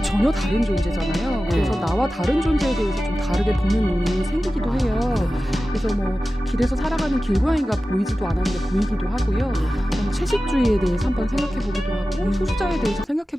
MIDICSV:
0, 0, Header, 1, 5, 480
1, 0, Start_track
1, 0, Key_signature, 1, "minor"
1, 0, Tempo, 731707
1, 1229, Time_signature, 4, 2, 24, 8
1, 8554, End_track
2, 0, Start_track
2, 0, Title_t, "Clean electric guitar"
2, 0, Program_c, 0, 27
2, 36, Note_on_c, 0, 67, 91
2, 280, Note_off_c, 0, 67, 0
2, 281, Note_on_c, 0, 62, 75
2, 631, Note_off_c, 0, 62, 0
2, 667, Note_on_c, 0, 64, 89
2, 1006, Note_on_c, 0, 66, 90
2, 1007, Note_off_c, 0, 64, 0
2, 1451, Note_off_c, 0, 66, 0
2, 1487, Note_on_c, 0, 67, 83
2, 1722, Note_off_c, 0, 67, 0
2, 1724, Note_on_c, 0, 64, 84
2, 1958, Note_on_c, 0, 62, 79
2, 1963, Note_off_c, 0, 64, 0
2, 2200, Note_off_c, 0, 62, 0
2, 2207, Note_on_c, 0, 66, 75
2, 2892, Note_off_c, 0, 66, 0
2, 6758, Note_on_c, 0, 71, 98
2, 7465, Note_off_c, 0, 71, 0
2, 7467, Note_on_c, 0, 73, 95
2, 7532, Note_off_c, 0, 73, 0
2, 7710, Note_on_c, 0, 74, 105
2, 8190, Note_off_c, 0, 74, 0
2, 8192, Note_on_c, 0, 71, 93
2, 8432, Note_off_c, 0, 71, 0
2, 8434, Note_on_c, 0, 69, 101
2, 8554, Note_off_c, 0, 69, 0
2, 8554, End_track
3, 0, Start_track
3, 0, Title_t, "Tonewheel organ"
3, 0, Program_c, 1, 16
3, 0, Note_on_c, 1, 55, 72
3, 0, Note_on_c, 1, 62, 64
3, 0, Note_on_c, 1, 78, 77
3, 954, Note_off_c, 1, 55, 0
3, 966, Note_off_c, 1, 62, 0
3, 972, Note_on_c, 1, 55, 71
3, 979, Note_off_c, 1, 78, 0
3, 986, Note_on_c, 1, 62, 69
3, 996, Note_on_c, 1, 64, 84
3, 1194, Note_off_c, 1, 55, 0
3, 1201, Note_on_c, 1, 55, 71
3, 1204, Note_off_c, 1, 62, 0
3, 1209, Note_off_c, 1, 64, 0
3, 1225, Note_on_c, 1, 62, 60
3, 1249, Note_on_c, 1, 78, 80
3, 2872, Note_off_c, 1, 55, 0
3, 2883, Note_off_c, 1, 62, 0
3, 2894, Note_on_c, 1, 55, 79
3, 2896, Note_off_c, 1, 78, 0
3, 2907, Note_on_c, 1, 62, 66
3, 2920, Note_on_c, 1, 64, 79
3, 3118, Note_off_c, 1, 55, 0
3, 3124, Note_off_c, 1, 62, 0
3, 3124, Note_on_c, 1, 59, 70
3, 3131, Note_off_c, 1, 64, 0
3, 3147, Note_on_c, 1, 62, 65
3, 3171, Note_on_c, 1, 67, 74
3, 4793, Note_off_c, 1, 59, 0
3, 4804, Note_off_c, 1, 62, 0
3, 4815, Note_on_c, 1, 59, 79
3, 4817, Note_off_c, 1, 67, 0
3, 4826, Note_on_c, 1, 62, 70
3, 4840, Note_on_c, 1, 64, 83
3, 5036, Note_off_c, 1, 59, 0
3, 5044, Note_off_c, 1, 62, 0
3, 5044, Note_on_c, 1, 59, 70
3, 5051, Note_off_c, 1, 64, 0
3, 5071, Note_on_c, 1, 62, 71
3, 5095, Note_on_c, 1, 67, 74
3, 6713, Note_off_c, 1, 59, 0
3, 6726, Note_off_c, 1, 62, 0
3, 6734, Note_on_c, 1, 59, 68
3, 6738, Note_off_c, 1, 67, 0
3, 6748, Note_on_c, 1, 62, 69
3, 6760, Note_on_c, 1, 64, 81
3, 6958, Note_off_c, 1, 59, 0
3, 6961, Note_on_c, 1, 55, 67
3, 6965, Note_off_c, 1, 62, 0
3, 6971, Note_off_c, 1, 64, 0
3, 6986, Note_on_c, 1, 62, 66
3, 7010, Note_on_c, 1, 66, 80
3, 8554, Note_off_c, 1, 55, 0
3, 8554, Note_off_c, 1, 62, 0
3, 8554, Note_off_c, 1, 66, 0
3, 8554, End_track
4, 0, Start_track
4, 0, Title_t, "Sub bass"
4, 0, Program_c, 2, 38
4, 0, Note_on_c, 2, 28, 93
4, 489, Note_off_c, 2, 28, 0
4, 508, Note_on_c, 2, 26, 80
4, 970, Note_off_c, 2, 26, 0
4, 989, Note_on_c, 2, 35, 75
4, 1114, Note_off_c, 2, 35, 0
4, 1611, Note_on_c, 2, 28, 87
4, 2170, Note_off_c, 2, 28, 0
4, 2183, Note_on_c, 2, 33, 93
4, 2541, Note_off_c, 2, 33, 0
4, 2567, Note_on_c, 2, 28, 91
4, 3128, Note_off_c, 2, 28, 0
4, 3149, Note_on_c, 2, 28, 91
4, 4330, Note_off_c, 2, 28, 0
4, 4347, Note_on_c, 2, 26, 81
4, 4809, Note_off_c, 2, 26, 0
4, 4823, Note_on_c, 2, 35, 77
4, 4951, Note_off_c, 2, 35, 0
4, 5447, Note_on_c, 2, 28, 85
4, 6008, Note_off_c, 2, 28, 0
4, 6026, Note_on_c, 2, 33, 86
4, 6382, Note_off_c, 2, 33, 0
4, 6408, Note_on_c, 2, 28, 100
4, 6506, Note_on_c, 2, 30, 91
4, 6515, Note_off_c, 2, 28, 0
4, 6745, Note_on_c, 2, 26, 88
4, 6755, Note_off_c, 2, 30, 0
4, 6964, Note_off_c, 2, 26, 0
4, 6987, Note_on_c, 2, 28, 89
4, 8169, Note_off_c, 2, 28, 0
4, 8189, Note_on_c, 2, 26, 75
4, 8554, Note_off_c, 2, 26, 0
4, 8554, End_track
5, 0, Start_track
5, 0, Title_t, "Drums"
5, 27, Note_on_c, 9, 42, 62
5, 93, Note_off_c, 9, 42, 0
5, 268, Note_on_c, 9, 42, 80
5, 334, Note_off_c, 9, 42, 0
5, 411, Note_on_c, 9, 42, 38
5, 476, Note_off_c, 9, 42, 0
5, 508, Note_on_c, 9, 36, 81
5, 509, Note_on_c, 9, 42, 63
5, 574, Note_off_c, 9, 36, 0
5, 575, Note_off_c, 9, 42, 0
5, 658, Note_on_c, 9, 38, 45
5, 724, Note_off_c, 9, 38, 0
5, 749, Note_on_c, 9, 42, 86
5, 753, Note_on_c, 9, 38, 111
5, 814, Note_off_c, 9, 42, 0
5, 818, Note_off_c, 9, 38, 0
5, 988, Note_on_c, 9, 36, 88
5, 989, Note_on_c, 9, 42, 63
5, 1054, Note_off_c, 9, 36, 0
5, 1054, Note_off_c, 9, 42, 0
5, 1132, Note_on_c, 9, 42, 43
5, 1198, Note_off_c, 9, 42, 0
5, 1228, Note_on_c, 9, 36, 105
5, 1229, Note_on_c, 9, 42, 80
5, 1293, Note_off_c, 9, 36, 0
5, 1295, Note_off_c, 9, 42, 0
5, 1467, Note_on_c, 9, 42, 66
5, 1468, Note_on_c, 9, 36, 82
5, 1533, Note_off_c, 9, 36, 0
5, 1533, Note_off_c, 9, 42, 0
5, 1610, Note_on_c, 9, 36, 91
5, 1675, Note_off_c, 9, 36, 0
5, 1708, Note_on_c, 9, 46, 77
5, 1712, Note_on_c, 9, 38, 115
5, 1774, Note_off_c, 9, 46, 0
5, 1778, Note_off_c, 9, 38, 0
5, 1948, Note_on_c, 9, 42, 63
5, 2013, Note_off_c, 9, 42, 0
5, 2189, Note_on_c, 9, 42, 82
5, 2255, Note_off_c, 9, 42, 0
5, 2330, Note_on_c, 9, 36, 87
5, 2395, Note_off_c, 9, 36, 0
5, 2428, Note_on_c, 9, 42, 62
5, 2493, Note_off_c, 9, 42, 0
5, 2665, Note_on_c, 9, 42, 83
5, 2669, Note_on_c, 9, 38, 108
5, 2730, Note_off_c, 9, 42, 0
5, 2734, Note_off_c, 9, 38, 0
5, 2909, Note_on_c, 9, 42, 67
5, 2974, Note_off_c, 9, 42, 0
5, 3146, Note_on_c, 9, 42, 87
5, 3147, Note_on_c, 9, 36, 106
5, 3212, Note_off_c, 9, 36, 0
5, 3212, Note_off_c, 9, 42, 0
5, 3290, Note_on_c, 9, 42, 45
5, 3355, Note_off_c, 9, 42, 0
5, 3386, Note_on_c, 9, 36, 88
5, 3386, Note_on_c, 9, 42, 64
5, 3452, Note_off_c, 9, 36, 0
5, 3452, Note_off_c, 9, 42, 0
5, 3627, Note_on_c, 9, 42, 89
5, 3631, Note_on_c, 9, 38, 111
5, 3693, Note_off_c, 9, 42, 0
5, 3697, Note_off_c, 9, 38, 0
5, 3773, Note_on_c, 9, 38, 52
5, 3839, Note_off_c, 9, 38, 0
5, 3864, Note_on_c, 9, 42, 64
5, 3930, Note_off_c, 9, 42, 0
5, 4104, Note_on_c, 9, 42, 78
5, 4169, Note_off_c, 9, 42, 0
5, 4246, Note_on_c, 9, 42, 41
5, 4312, Note_off_c, 9, 42, 0
5, 4345, Note_on_c, 9, 36, 85
5, 4345, Note_on_c, 9, 42, 63
5, 4410, Note_off_c, 9, 42, 0
5, 4411, Note_off_c, 9, 36, 0
5, 4489, Note_on_c, 9, 38, 43
5, 4555, Note_off_c, 9, 38, 0
5, 4582, Note_on_c, 9, 42, 85
5, 4586, Note_on_c, 9, 38, 111
5, 4648, Note_off_c, 9, 42, 0
5, 4652, Note_off_c, 9, 38, 0
5, 4822, Note_on_c, 9, 42, 59
5, 4824, Note_on_c, 9, 36, 91
5, 4888, Note_off_c, 9, 42, 0
5, 4890, Note_off_c, 9, 36, 0
5, 4968, Note_on_c, 9, 42, 42
5, 5033, Note_off_c, 9, 42, 0
5, 5065, Note_on_c, 9, 36, 97
5, 5066, Note_on_c, 9, 42, 84
5, 5131, Note_off_c, 9, 36, 0
5, 5131, Note_off_c, 9, 42, 0
5, 5305, Note_on_c, 9, 36, 90
5, 5305, Note_on_c, 9, 42, 66
5, 5371, Note_off_c, 9, 36, 0
5, 5371, Note_off_c, 9, 42, 0
5, 5447, Note_on_c, 9, 36, 93
5, 5513, Note_off_c, 9, 36, 0
5, 5546, Note_on_c, 9, 46, 82
5, 5550, Note_on_c, 9, 38, 117
5, 5611, Note_off_c, 9, 46, 0
5, 5615, Note_off_c, 9, 38, 0
5, 5785, Note_on_c, 9, 42, 62
5, 5850, Note_off_c, 9, 42, 0
5, 6024, Note_on_c, 9, 42, 82
5, 6089, Note_off_c, 9, 42, 0
5, 6167, Note_on_c, 9, 36, 85
5, 6233, Note_off_c, 9, 36, 0
5, 6265, Note_on_c, 9, 42, 59
5, 6331, Note_off_c, 9, 42, 0
5, 6506, Note_on_c, 9, 42, 80
5, 6510, Note_on_c, 9, 38, 117
5, 6572, Note_off_c, 9, 42, 0
5, 6575, Note_off_c, 9, 38, 0
5, 6746, Note_on_c, 9, 42, 65
5, 6812, Note_off_c, 9, 42, 0
5, 6986, Note_on_c, 9, 36, 101
5, 6986, Note_on_c, 9, 42, 80
5, 7051, Note_off_c, 9, 36, 0
5, 7052, Note_off_c, 9, 42, 0
5, 7126, Note_on_c, 9, 42, 42
5, 7192, Note_off_c, 9, 42, 0
5, 7224, Note_on_c, 9, 42, 59
5, 7225, Note_on_c, 9, 36, 82
5, 7289, Note_off_c, 9, 42, 0
5, 7291, Note_off_c, 9, 36, 0
5, 7464, Note_on_c, 9, 42, 87
5, 7468, Note_on_c, 9, 38, 113
5, 7530, Note_off_c, 9, 42, 0
5, 7533, Note_off_c, 9, 38, 0
5, 7611, Note_on_c, 9, 38, 50
5, 7677, Note_off_c, 9, 38, 0
5, 7707, Note_on_c, 9, 42, 66
5, 7773, Note_off_c, 9, 42, 0
5, 7949, Note_on_c, 9, 42, 76
5, 8014, Note_off_c, 9, 42, 0
5, 8094, Note_on_c, 9, 42, 43
5, 8159, Note_off_c, 9, 42, 0
5, 8189, Note_on_c, 9, 36, 79
5, 8189, Note_on_c, 9, 42, 64
5, 8254, Note_off_c, 9, 36, 0
5, 8255, Note_off_c, 9, 42, 0
5, 8339, Note_on_c, 9, 38, 43
5, 8404, Note_off_c, 9, 38, 0
5, 8431, Note_on_c, 9, 42, 89
5, 8435, Note_on_c, 9, 38, 119
5, 8496, Note_off_c, 9, 42, 0
5, 8500, Note_off_c, 9, 38, 0
5, 8554, End_track
0, 0, End_of_file